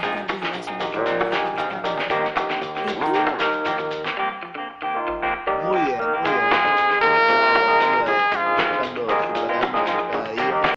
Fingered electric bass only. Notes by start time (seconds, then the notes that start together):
0.03 A#1
0.55 A#1
0.94 A#2
1.32 A#1
1.70 A#1
2.10 D#2
2.61 D#2
3.01 D#3
3.40 D#2
3.79 D#2
6.26 A#1
6.64 F2
7.03 D#2
7.16 muted fingered electric bass stroke
7.28 A#2
7.68 A#1
8.07 A#1
8.20 muted fingered electric bass stroke
8.32 A#1
8.71 F2
9.10 D#2
9.23 muted fingered electric bass stroke
9.35 A#2
9.74 A#1
10.13 A#1
10.26 muted fingered electric bass stroke
10.39 D#2